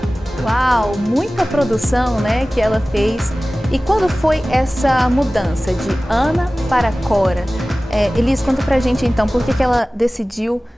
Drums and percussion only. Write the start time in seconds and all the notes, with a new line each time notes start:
0.03 kick, closed hi-hat, ride, tambourine
0.15 closed hi-hat, ride, tambourine
0.26 open hi-hat, ride, tambourine
0.38 clap, closed hi-hat, mid tom, ride, tambourine
0.48 kick, clap, closed hi-hat, ride, tambourine
0.60 closed hi-hat, ride, tambourine
0.71 open hi-hat, ride, tambourine
0.83 closed hi-hat, ride, tambourine
0.94 closed hi-hat, ride, tambourine
1.05 closed hi-hat, mid tom, ride, tambourine
1.16 open hi-hat, ride, tambourine
1.28 closed hi-hat, ride, tambourine
1.39 clap, closed hi-hat, ride, tambourine
1.51 closed hi-hat, ride, tambourine
1.61 open hi-hat, ride, tambourine
1.73 closed hi-hat, mid tom, ride, tambourine
1.84 kick, closed hi-hat, ride, tambourine
1.96 closed hi-hat, ride, tambourine
2.06 open hi-hat, ride, tambourine
2.18 clap, closed hi-hat, mid tom, ride, tambourine
2.29 kick, clap, closed hi-hat, ride, tambourine
2.41 closed hi-hat, ride, tambourine
2.51 open hi-hat, ride, tambourine
2.63 closed hi-hat, ride, tambourine
2.74 kick, closed hi-hat, ride, tambourine
2.86 closed hi-hat, mid tom, ride, tambourine
2.96 open hi-hat, ride, tambourine
3.08 closed hi-hat, ride, tambourine
3.19 kick, clap, closed hi-hat, ride, tambourine
3.31 closed hi-hat, ride
3.42 open hi-hat, ride, tambourine
3.54 closed hi-hat, mid tom, ride, tambourine
3.64 kick, closed hi-hat, ride, tambourine
3.76 closed hi-hat, ride, tambourine
3.87 open hi-hat, ride, tambourine
3.99 clap, closed hi-hat, ride, tambourine
4.09 kick, clap, closed hi-hat, ride, tambourine
4.21 closed hi-hat, mid tom, ride, tambourine
4.32 open hi-hat, ride, tambourine
4.44 closed hi-hat, ride, tambourine
4.54 kick, closed hi-hat, ride, tambourine
4.66 closed hi-hat, ride, tambourine
4.77 open hi-hat, ride, tambourine
4.89 closed hi-hat, mid tom, ride, tambourine
4.99 kick, clap, closed hi-hat, ride, tambourine
5.11 closed hi-hat, ride, tambourine
5.22 open hi-hat, ride, tambourine
5.34 closed hi-hat, ride, tambourine
5.45 kick, closed hi-hat, ride, tambourine
5.57 closed hi-hat, mid tom, ride, tambourine
5.67 open hi-hat, ride, tambourine
5.79 clap, closed hi-hat, ride, tambourine
5.90 kick, clap, closed hi-hat, ride, tambourine
6.02 closed hi-hat, ride, tambourine
6.12 open hi-hat, ride, tambourine
6.24 closed hi-hat, mid tom, ride, tambourine
6.35 kick, closed hi-hat, ride, tambourine
6.47 closed hi-hat, ride, tambourine
6.57 open hi-hat, ride, tambourine
6.69 closed hi-hat, ride, tambourine
6.80 kick, clap, closed hi-hat, ride, tambourine
6.92 closed hi-hat, mid tom, ride, tambourine
7.02 open hi-hat, ride, tambourine
7.14 closed hi-hat, ride, tambourine
7.25 kick, closed hi-hat, ride, tambourine
7.37 closed hi-hat, ride, tambourine
7.47 open hi-hat, ride, tambourine
7.59 clap, closed hi-hat, mid tom, ride, tambourine
7.70 kick, clap, closed hi-hat, ride, tambourine
7.82 closed hi-hat, ride, tambourine
7.93 open hi-hat, ride, tambourine
8.05 closed hi-hat, ride, tambourine
8.15 kick, closed hi-hat, ride, tambourine
8.27 closed hi-hat, mid tom, ride, tambourine
8.38 open hi-hat, ride, tambourine
8.50 closed hi-hat, ride, tambourine
8.60 kick, clap, closed hi-hat, ride, tambourine
8.72 closed hi-hat, ride, tambourine
8.83 open hi-hat, ride, tambourine
8.95 closed hi-hat, mid tom, ride, tambourine
9.05 kick, closed hi-hat, ride, tambourine
9.17 closed hi-hat, ride, tambourine
9.28 open hi-hat, ride, tambourine
9.40 clap, closed hi-hat, mid tom, ride, tambourine
9.51 kick, clap, closed hi-hat, ride, tambourine
9.62 closed hi-hat, ride, tambourine
9.73 open hi-hat, ride, tambourine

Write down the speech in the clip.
Uau, muita produção, né, que ela fez. E quando foi essa mudança de Ana para Cora? É, Elis, conta pra gente então, por que, que ela decidiu